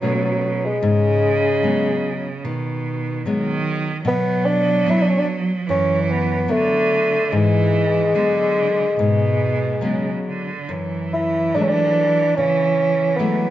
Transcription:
Already playing: B2
0.01 F#3 A3 C#4
0.07 F#3
0.14 F#3
0.25 F#3
0.32 F#3
0.39 F#3
0.45 F#3
0.65 G#3
0.82 G#2 C#3
1.63 F#3 G#3 B3
2.44 B2 D#3
3.25 D#3 F#3 G#3 B3
4.05 B2 F#3 B3
4.45 D4
4.86 F#3 B3 D4
4.91 E4
5.03 D4
5.09 C#4
5.18 D4
5.66 F#2 E3 C#4
6.02 C#4
6.11 B3
6.48 D3 F#3 A3 B3 D4
7.25 A3
7.32 G#2 E3 G#3
8.15 D3 F#3 G#3 B3
8.97 G#2 B2
9.81 C#3 F#3 G#3 B3
10.28 D3
10.69 F#2 E3
11.13 E4
11.55 F#3 G#3 A3 D4
11.62 C#4
11.68 D4
12.36 C#3 C#4
13.16 F#3 G#3 A3 B3

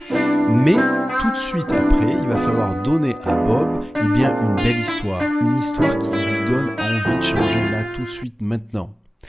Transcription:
0.10 C3 G3 B3 D4 E4
0.15 D4
0.73 C3 G3 B3 D4 E4
0.77 C4
1.09 C4
1.54 B3
1.67 C3 G3 B3 D4 E4
1.72 D4
2.30 E2 G#3 B3 D4 F4
2.35 B3
3.26 E2 F3 B3 D4 F4
3.33 G#3
3.95 D4
4.21 A#2 G#3 C4 D4 F4
4.57 F4
4.88 E4
5.20 D4
5.78 A2 G3 A#3 C#4 E4
6.13 E4
6.78 D#4
7.05 D2 F3 A3 C4 E4
7.35 D2 F3 A3 C4 E4 G4
7.40 F4

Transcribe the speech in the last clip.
Mais tout de suite après, il va falloir donner à Bob eh bien, une belle histoire, une histoire qui lui donne envie de changer là tout de suite maintenant.